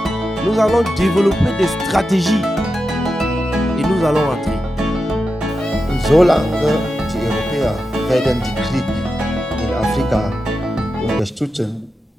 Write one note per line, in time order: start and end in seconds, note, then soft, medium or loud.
0.00 0.84 C#4 medium
0.00 0.21 E4 medium
0.00 1.00 A4 loud
0.05 0.53 A1 medium
0.05 0.65 A2 loud
0.05 0.36 A3 medium
0.05 0.68 B5 medium
0.22 0.67 E4 medium
0.36 0.66 E3 medium
0.36 0.46 A3 medium
0.36 0.82 A3 medium
0.36 0.67 A3 medium
0.36 0.67 C#4 loud
0.36 0.46 E4 medium
0.36 0.67 E4 medium
0.36 0.47 C#5 loud
0.36 0.47 A5 loud
0.53 0.96 A4 medium
0.68 1.16 E2 medium
0.68 1.28 E2 medium
0.68 1.16 E4 medium
0.68 0.84 A5 loud
0.85 1.28 C#4 medium
0.85 1.15 C#6 loud
0.99 2.39 E3 medium
0.99 1.16 E3 loud
0.99 1.09 A3 medium
0.99 1.16 A3 loud
0.99 1.16 C#4 loud
0.99 1.09 E4 medium
0.99 1.15 E4 loud
0.99 1.29 C#5 loud
0.99 1.09 C#5 medium
0.99 1.10 A5 loud
1.16 1.32 C#4 medium
1.16 1.47 E4 medium
1.16 1.31 E4 medium
1.16 1.31 B5 loud
1.30 1.79 A1 medium
1.30 1.92 A2 loud
1.30 1.76 A3 medium
1.30 1.90 C#5 loud
1.30 1.79 A5 loud
1.48 1.94 E4 medium
1.62 1.79 E3 medium
1.62 1.72 A3 loud
1.62 1.79 A3 medium
1.62 1.80 C#4 medium
1.62 1.72 E4 medium
1.62 1.79 E4 loud
1.62 2.08 A4 medium
1.62 1.73 C#5 medium
1.62 1.73 A5 loud
1.79 2.10 C#4 medium
1.79 1.95 C#4 medium
1.79 1.94 E4 medium
1.79 2.23 A5 loud
1.94 2.54 E2 loud
1.94 2.42 E2 loud
1.94 3.06 E4 medium
1.94 2.59 A4 loud
2.11 2.54 C#4 medium
2.25 2.56 E3 medium
2.25 2.35 A3 medium
2.25 2.56 A3 medium
2.25 2.56 A3 loud
2.25 2.56 C#4 loud
2.25 2.35 E4 loud
2.25 2.57 E4 loud
2.25 2.35 C#5 medium
2.25 2.36 A5 loud
2.43 2.57 A4 medium
2.43 2.57 E5 loud
2.57 3.05 E1 medium
2.57 3.18 E2 loud
2.57 2.64 A3 medium
2.57 3.85 B4 loud
2.57 2.73 F#5 medium
2.64 2.88 B3 medium
2.74 2.88 G#5 loud
2.88 3.19 E3 medium
2.88 3.19 G#3 medium
2.88 2.98 B3 medium
2.88 3.34 B3 medium
2.88 3.20 B3 loud
2.88 2.99 E4 medium
2.88 3.20 E4 medium
2.88 2.99 B4 loud
2.88 2.99 G#5 medium
2.88 3.05 B5 medium
3.05 3.20 E4 medium
3.05 3.19 G#5 medium
3.20 3.68 B1 medium
3.20 3.81 B2 loud
3.20 3.37 E4 medium
3.20 3.85 E5 medium
3.37 3.69 E4 medium
3.52 3.82 E3 medium
3.52 4.92 E3 medium
3.52 3.82 G#3 loud
3.52 3.62 B3 medium
3.52 3.83 B3 loud
3.52 3.62 E4 medium
3.52 3.83 E4 loud
3.52 3.62 B4 loud
3.52 3.62 G#5 loud
3.69 4.00 E4 medium
3.83 4.31 A1 medium
3.83 4.44 A2 loud
3.83 4.29 A3 medium
3.83 4.15 A4 loud
3.83 4.74 A5 medium
4.00 4.44 E4 medium
4.14 4.31 E3 medium
4.14 4.31 A3 medium
4.14 4.25 A3 medium
4.14 4.31 C#4 medium
4.14 4.25 E4 loud
4.14 4.30 E4 loud
4.14 4.60 A4 medium
4.14 4.33 A4 medium
4.14 4.25 C#5 loud
4.14 4.25 A5 medium
4.31 4.63 C#4 medium
4.31 4.46 C#4 medium
4.31 4.46 E4 medium
4.31 4.47 G#4 medium
4.46 4.94 E1 medium
4.46 5.06 E2 loud
4.46 4.92 E4 medium
4.46 4.77 A4 medium
4.64 5.07 C#4 soft
4.77 5.08 E3 medium
4.77 4.87 A3 medium
4.77 5.08 A3 medium
4.77 5.09 A3 medium
4.77 5.08 C#4 loud
4.77 4.88 E4 loud
4.77 5.09 E4 loud
4.77 5.07 A4 medium
4.77 4.88 C#5 loud
4.77 4.88 A5 loud
4.95 5.10 A4 medium
5.09 5.57 A1 loud
5.09 5.70 A2 loud
5.09 5.41 A3 medium
5.27 5.57 C#4 medium
5.41 5.71 E3 medium
5.41 5.50 A3 medium
5.41 6.03 A3 medium
5.41 5.71 A3 medium
5.41 5.72 C#4 loud
5.41 5.51 E4 medium
5.41 5.72 E4 loud
5.41 5.51 C#5 loud
5.41 5.51 A5 medium
5.58 5.89 C#4 medium
5.58 5.89 E5 loud
5.72 6.21 E1 medium
5.72 6.33 E2 medium
5.72 6.20 E4 medium
5.89 6.35 C#4 medium
5.89 6.06 F#5 medium
6.04 6.20 E3 medium
6.04 6.67 A3 medium
6.04 6.14 A3 medium
6.04 6.21 A3 loud
6.04 6.21 C#4 loud
6.04 6.14 E4 medium
6.04 6.20 E4 loud
6.04 6.21 C#5 medium
6.04 6.14 C#5 medium
6.04 6.14 A5 loud
6.21 6.36 C#4 medium
6.21 6.52 E4 medium
6.21 6.35 E4 medium
6.21 6.52 C#5 medium
6.36 6.84 A1 loud
6.36 6.96 A2 loud
6.36 6.84 C#4 medium
6.53 7.15 E4 medium
6.53 6.67 E5 medium
6.67 6.84 E3 medium
6.67 7.12 A3 medium
6.67 6.77 A3 medium
6.67 6.84 A3 medium
6.67 6.84 C#4 loud
6.67 6.77 E4 medium
6.67 6.83 E4 medium
6.67 6.77 C#5 loud
6.67 7.15 C#5 medium
6.67 6.77 A5 loud
6.84 7.27 C#4 medium
6.84 6.99 C#4 soft
6.84 6.98 E4 medium
6.99 7.47 E1 medium
6.99 7.59 E2 loud
6.99 7.44 A4 medium
7.15 7.61 E4 medium
7.15 7.77 C#5 medium
7.30 7.60 E3 medium
7.30 7.40 A3 medium
7.30 7.61 A3 loud
7.30 7.75 C#4 medium
7.30 7.61 C#4 loud
7.30 7.40 E4 loud
7.30 7.61 E4 loud
7.30 7.40 C#5 medium
7.30 7.40 A5 loud
7.47 7.90 A3 medium
7.61 8.10 A1 loud
7.61 8.22 A2 loud
7.61 8.10 E4 medium
7.78 8.22 A4 medium
7.93 8.10 E3 medium
7.93 8.38 A3 medium
7.93 8.03 A3 medium
7.93 8.10 A3 loud
7.93 8.10 C#4 loud
7.93 8.03 E4 loud
7.93 8.09 E4 loud
7.93 8.03 C#5 loud
7.93 8.04 A5 loud
8.10 8.25 C#4 medium
8.10 8.24 E4 medium
8.10 8.56 E4 medium
8.10 8.41 E5 loud
8.25 8.73 E1 medium
8.25 8.55 G#2 loud
8.25 8.70 A4 medium
8.42 8.85 C#4 medium
8.42 8.55 F#5 medium
8.56 8.87 F#2 loud
8.56 8.66 A3 medium
8.56 8.66 E4 medium
8.56 8.88 E4 medium
8.56 8.73 C#5 medium
8.56 8.66 C#5 medium
8.56 8.66 A5 loud
8.73 8.88 A4 medium
8.73 9.06 C#5 medium
8.88 9.36 E1 medium
8.88 9.48 E2 medium
8.88 9.19 E4 medium
9.05 9.48 B3 medium
9.05 9.21 E5 medium
9.19 9.36 E3 medium
9.19 9.36 G#3 medium
9.19 9.29 B3 medium
9.19 9.36 B3 medium
9.19 9.29 E4 loud
9.19 9.37 E4 medium
9.19 9.35 E4 loud
9.19 9.29 B4 medium
9.19 9.70 C#5 medium
9.19 9.29 G#5 loud
9.37 9.51 B3 soft
9.37 9.51 E4 medium
9.37 9.68 E4 medium
9.51 9.78 C#2 medium
9.51 10.11 B2 loud
9.51 9.58 A3 medium
9.58 9.82 B3 medium
9.68 10.00 E4 soft
9.68 10.29 B4 medium
9.82 10.09 B1 medium
9.82 9.99 E3 medium
9.82 9.99 G#3 loud
9.82 9.92 B3 medium
9.82 10.14 B3 medium
9.82 10.00 B3 loud
9.82 9.92 E4 medium
9.82 9.99 E4 loud
9.82 9.92 B4 medium
9.82 9.93 G#5 loud
10.00 10.15 B3 medium
10.00 10.15 E4 medium
10.00 10.14 E4 medium
10.14 10.62 A1 medium
10.14 10.75 A2 loud
10.14 10.62 E4 medium
10.32 10.75 A4 medium
10.45 10.75 E3 medium
10.45 10.55 A3 medium
10.45 10.76 A3 medium
10.45 10.91 A3 medium
10.45 10.76 C#4 medium
10.45 10.55 E4 loud
10.45 10.77 E4 medium
10.45 10.56 C#5 medium
10.45 10.56 A5 loud
10.63 11.09 E4 medium
10.77 11.20 E1 medium
10.77 11.20 E2 medium
10.77 11.20 A4 medium
10.94 11.20 C#4 medium
10.94 11.10 A4 medium
11.08 11.20 E3 medium
11.08 11.18 A3 medium
11.08 11.20 A3 medium
11.08 11.20 C#4 medium
11.08 11.18 E4 loud
11.08 11.20 E4 medium
11.08 11.20 E4 loud
11.08 11.20 B4 medium
11.08 11.19 C#5 medium
11.08 11.19 A5 medium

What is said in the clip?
nous allons développer des stratégies et nous allons entrer. Solange die Europäer werden den Krieg in Afrika unterstützen,